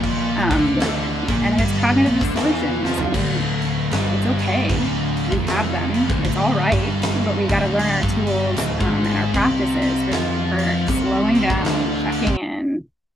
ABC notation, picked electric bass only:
X:1
M:4/4
L:1/16
Q:"Swing" 1/4=78
K:Dm
V:1 name="Picked electric bass" clef=bass
B,,,2 D,,4 B,,,2 G,,,2 B,,, D,, E,,2 F,,2 | D,,,4 G,,,4 D,,,3 F,,,4 D,,,- | D,,,2 G,,,4 D,,,3 G,,,3 D,,, ^G,,,3 | C,,4 F,,4 C,,3 D,,4 C,, |]